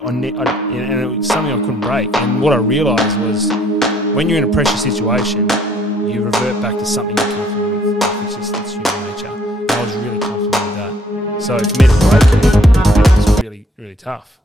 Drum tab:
CC |--------------------------------|--------------------------------|--------------------------------|--------------------------------|
HH |--------------------------------|--------------------------------|--------------------------------|--------------------------------|
CP |--------x---------------x-------|--x-----x---------------x-------|--x-----x---------------x-------|--x-----x---------------x-------|
SD |--------------------------------|--------------------------------|--------------------------------|--------------------------------|
BD |--------------------------------|--------------------------------|--------------------------------|--------------------------------|

CC |--------------------------------|--------------------------------|--------------------------------|x-------------------------------|
HH |--------------------------------|--------------------------------|----------------------------xxxx|x-x-o-x-x-x-o-x-x-x-o-x-x-x-o-x-|
CP |--------x---------------x-------|--x-----x---------------x-------|--x-----x-----------------------|--x-----x---------------x-------|
SD |--------------------------------|--------------------------------|--------------------------------|----r-----r-------r-----r-------|
BD |--------------------------------|--------------------------------|--------------------------------|o-------o-------o-------o-------|